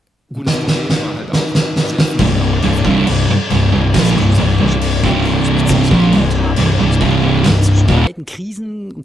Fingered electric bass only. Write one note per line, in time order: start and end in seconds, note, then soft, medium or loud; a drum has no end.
2.19 2.60 C1 medium
2.64 2.84 C1 medium
2.85 3.05 C1 medium
3.08 3.28 C1 medium
3.29 muted fingered electric bass stroke soft
3.51 3.71 C1 medium
3.73 3.93 C1 medium
3.94 4.15 A#1 medium
4.17 4.37 C1 medium
4.39 4.59 C1 medium
4.61 5.01 C1 medium
5.04 5.88 C1 loud
5.91 6.12 A#1 medium
6.14 6.55 C1 medium
6.57 6.78 C1 medium
6.79 7.00 C1 medium
7.01 7.42 C1 medium
7.45 7.86 C1 medium
7.89 8.07 D#1 loud